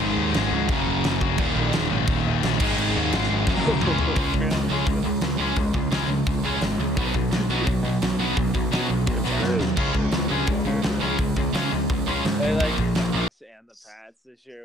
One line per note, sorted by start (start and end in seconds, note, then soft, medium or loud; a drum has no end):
0.00 0.16 G#1 loud
0.00 0.32 G#2 loud
0.00 0.34 D#3 loud
0.00 0.35 G#3 loud
0.16 0.33 D#2 loud
0.33 0.50 G#1 medium
0.33 0.68 G#2 medium
0.33 0.69 D#3 medium
0.33 0.69 G#3 medium
0.33 snare loud
0.33 crash medium
0.51 0.68 C#2 medium
0.69 0.85 F#1 medium
0.69 1.20 F#2 medium
0.69 1.21 C#3 loud
0.69 1.20 F#3 loud
0.69 kick loud
0.69 crash medium
0.87 1.03 F#1 loud
1.04 1.21 F#1 loud
1.04 snare loud
1.04 crash medium
1.21 1.38 F#1 medium
1.21 1.38 F#2 medium
1.21 1.38 C#3 medium
1.21 1.38 F#3 medium
1.21 kick medium
1.38 1.55 D#1 medium
1.38 1.90 D#2 loud
1.38 1.90 A#2 loud
1.38 1.88 D#3 loud
1.38 kick loud
1.38 crash medium
1.55 1.72 A#1 loud
1.73 1.90 D#1 medium
1.73 snare loud
1.73 crash medium
1.90 2.07 G#1 medium
1.90 2.41 D#2 medium
1.90 2.42 A#2 medium
1.90 2.41 D#3 medium
2.07 2.24 D#1 medium
2.07 kick loud
2.07 crash medium
2.25 2.42 D#1 loud
2.42 2.59 A#1 loud
2.42 2.59 D#2 medium
2.42 2.58 A#2 medium
2.42 2.60 D#3 loud
2.42 snare loud
2.42 crash medium
2.59 2.76 G#1 loud
2.59 3.11 G#2 medium
2.59 3.12 D#3 loud
2.59 3.12 G#3 loud
2.59 kick loud
2.59 crash loud
2.77 2.94 G#1 loud
2.77 crash medium
2.96 3.12 D#2 loud
3.12 3.29 G#1 medium
3.12 3.46 G#2 medium
3.12 3.47 D#3 medium
3.12 3.48 G#3 medium
3.12 snare loud
3.12 crash medium
3.30 3.47 G#1 medium
3.47 3.64 F#1 medium
3.47 3.81 F#2 medium
3.47 3.80 C#3 loud
3.47 3.83 F#3 loud
3.47 kick loud
3.47 snare medium
3.65 3.81 C2 loud
3.65 high tom medium
3.81 3.99 C#2 medium
3.81 4.16 C#3 loud
3.81 4.16 G#3 loud
3.81 4.17 C#4 loud
3.81 mid tom loud
3.98 4.16 C#2 medium
3.98 floor tom loud
4.16 4.30 C#2 loud
4.16 4.33 C#3 medium
4.16 4.34 G#3 medium
4.16 4.34 C#4 loud
4.16 kick loud
4.16 open hi-hat medium
4.34 4.47 C#2 medium
4.34 4.50 C#3 medium
4.34 4.50 G#3 medium
4.34 kick medium
4.50 4.66 C#2 medium
4.50 4.67 C#3 medium
4.50 4.68 G#3 medium
4.50 snare loud
4.50 open hi-hat medium
4.70 4.83 C#2 medium
4.70 4.86 C#3 medium
4.70 4.86 G#3 medium
4.70 4.87 C#4 medium
4.86 5.00 C#2 medium
4.86 5.03 C#3 medium
4.86 5.03 G#3 medium
4.86 kick loud
4.86 open hi-hat medium
5.04 5.18 C#2 medium
5.04 5.20 C#3 medium
5.04 5.20 G#3 medium
5.21 5.35 C#2 medium
5.21 5.37 C#3 medium
5.21 5.38 G#3 medium
5.21 snare loud
5.21 open hi-hat medium
5.39 5.52 C#2 medium
5.39 5.56 C#3 medium
5.39 5.56 G#3 loud
5.39 5.56 C#4 loud
5.56 5.70 C#2 medium
5.56 5.73 C#3 medium
5.56 5.73 G#3 medium
5.56 kick loud
5.56 open hi-hat medium
5.74 5.87 C#2 medium
5.74 5.90 C#3 medium
5.74 5.90 G#3 medium
5.74 kick medium
5.91 6.04 C#2 medium
5.91 6.07 C#3 medium
5.91 6.08 G#3 medium
5.91 6.09 C#4 loud
5.91 snare loud
5.91 open hi-hat medium
6.07 6.21 C#2 medium
6.07 6.25 C#3 medium
6.07 6.25 G#3 medium
6.26 6.40 C#2 medium
6.26 6.42 C#3 medium
6.26 6.43 G#3 medium
6.26 kick loud
6.26 open hi-hat medium
6.43 6.57 C#2 medium
6.43 6.61 C#3 medium
6.43 6.61 G#3 medium
6.43 6.61 C#4 loud
6.61 6.75 G#1 loud
6.61 6.78 C#3 medium
6.61 6.78 G#3 medium
6.61 snare medium
6.61 open hi-hat medium
6.77 6.97 C#2 medium
6.77 6.95 C#3 medium
6.77 6.95 G#3 medium
6.97 7.10 B1 loud
6.97 7.14 B2 medium
6.97 7.14 F#3 medium
6.97 7.14 B3 loud
6.97 kick loud
6.97 open hi-hat medium
7.14 7.28 B1 medium
7.14 7.31 B2 medium
7.14 7.31 F#3 medium
7.14 kick medium
7.30 7.44 B1 medium
7.30 7.48 B2 medium
7.30 7.48 F#3 medium
7.30 snare loud
7.30 open hi-hat medium
7.48 7.62 B1 medium
7.48 7.65 B2 medium
7.48 7.66 F#3 medium
7.48 7.67 B3 medium
7.67 7.80 B1 medium
7.67 7.83 B2 medium
7.67 7.83 F#3 medium
7.67 kick loud
7.67 open hi-hat medium
7.83 7.97 B2 medium
7.83 8.01 B2 medium
7.83 8.01 F#3 medium
8.02 8.15 B1 medium
8.02 8.18 B2 medium
8.02 8.18 F#3 medium
8.02 snare loud
8.02 open hi-hat medium
8.18 8.32 B1 medium
8.18 8.35 B2 medium
8.18 8.35 F#3 medium
8.18 8.36 B3 loud
8.36 8.50 B1 loud
8.36 8.52 B2 medium
8.36 8.53 F#3 medium
8.36 kick loud
8.36 open hi-hat medium
8.54 8.68 B1 medium
8.54 8.70 B2 medium
8.54 8.70 F#3 medium
8.54 kick loud
8.71 8.88 B2 medium
8.71 8.86 B2 medium
8.71 8.89 F#3 loud
8.71 8.89 B3 loud
8.71 snare loud
8.71 open hi-hat medium
8.89 9.03 B1 medium
8.89 9.05 B2 medium
8.89 9.06 F#3 medium
9.07 9.21 B1 medium
9.07 9.23 B2 medium
9.07 9.23 F#3 medium
9.07 kick loud
9.07 open hi-hat medium
9.24 9.39 B1 medium
9.24 9.40 B2 medium
9.24 9.41 F#3 medium
9.24 9.41 B3 loud
9.41 9.56 F#2 medium
9.41 9.58 B2 medium
9.41 9.58 F#3 medium
9.41 snare medium
9.59 9.73 D#2 medium
9.59 9.76 B2 medium
9.59 9.76 F#3 medium
9.59 snare loud
9.77 9.91 C#2 medium
9.77 9.93 C#3 medium
9.77 9.93 G#3 medium
9.77 9.94 C#4 loud
9.77 kick loud
9.77 crash medium
9.94 10.08 C#2 medium
9.94 10.11 C#3 medium
9.94 10.11 G#3 medium
9.94 kick medium
10.12 10.26 C#2 medium
10.12 10.28 C#3 medium
10.12 10.29 G#3 medium
10.12 snare loud
10.12 open hi-hat medium
10.29 10.44 C#2 medium
10.29 10.46 C#3 medium
10.29 10.47 G#3 medium
10.29 10.47 C#4 loud
10.47 10.61 C#2 medium
10.47 10.64 C#3 medium
10.47 10.64 G#3 medium
10.47 kick loud
10.47 open hi-hat medium
10.65 10.81 C#3 medium
10.65 10.80 C#3 medium
10.65 10.82 G#3 medium
10.83 10.98 C#2 medium
10.83 10.99 C#3 medium
10.83 10.99 G#3 medium
10.83 snare loud
10.83 open hi-hat medium
11.00 11.15 C#2 medium
11.00 11.17 C#3 medium
11.00 11.18 G#3 loud
11.00 11.18 C#4 loud
11.18 11.32 C#2 medium
11.18 11.35 C#3 medium
11.18 11.35 G#3 medium
11.18 kick loud
11.18 open hi-hat medium
11.37 11.50 C#2 medium
11.37 11.53 C#3 medium
11.37 11.53 G#3 medium
11.37 kick medium
11.54 11.71 C#3 medium
11.54 11.68 C#3 medium
11.54 11.71 G#3 loud
11.54 11.71 C#4 loud
11.54 snare loud
11.54 open hi-hat medium
11.72 11.86 C#2 medium
11.72 11.88 C#3 medium
11.72 11.88 G#3 medium
11.90 12.03 C#2 medium
11.90 12.06 C#3 medium
11.90 12.06 G#3 medium
11.90 kick loud
11.90 open hi-hat medium
12.07 12.21 C#2 medium
12.07 12.24 C#3 medium
12.07 12.24 G#3 loud
12.07 12.24 C#4 medium
12.25 12.38 G#2 loud
12.25 12.42 C#3 medium
12.25 12.42 G#3 medium
12.25 snare medium
12.25 open hi-hat medium
12.43 12.56 G#1 medium
12.43 12.59 C#3 medium
12.43 12.59 G#3 medium
12.60 12.74 A#1 loud
12.60 12.77 A#2 medium
12.60 12.77 F3 loud
12.60 12.78 A#3 loud
12.60 kick loud
12.60 open hi-hat medium
12.78 12.92 A#1 medium
12.78 12.95 A#2 medium
12.78 12.95 F3 medium
12.78 kick medium
12.95 13.10 A#1 medium
12.95 13.12 A#2 medium
12.95 13.12 F3 medium
12.95 snare loud
12.95 open hi-hat medium
13.14 13.27 A#1 medium
13.14 13.28 A#2 medium
13.14 13.28 F3 medium
13.14 13.28 A#3 loud